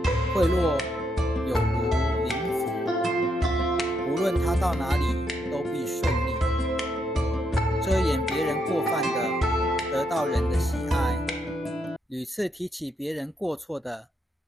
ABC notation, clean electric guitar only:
X:1
M:4/4
L:1/16
Q:1/4=80
K:Am
V:1 name="Clean electric guitar"
c8 A4 G3 F- | F2 F6 z8 | c8 A4 G3 G- | G2 A6 z8 |]